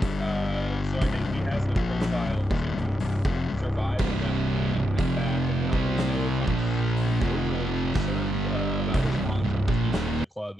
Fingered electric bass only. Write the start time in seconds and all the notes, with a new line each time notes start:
0.02 G1
1.01 C1
1.27 C1
1.51 C1
1.76 A#1
2.26 C1
2.50 D#1
2.76 C1
3.01 C1
3.25 F1
3.51 C1
3.99 C1
4.74 C1
4.99 F1
5.73 C2
6.47 A#1
7.21 F1
7.95 G1
8.94 C1
9.19 C1
9.44 C1
9.68 A#1
9.93 D#1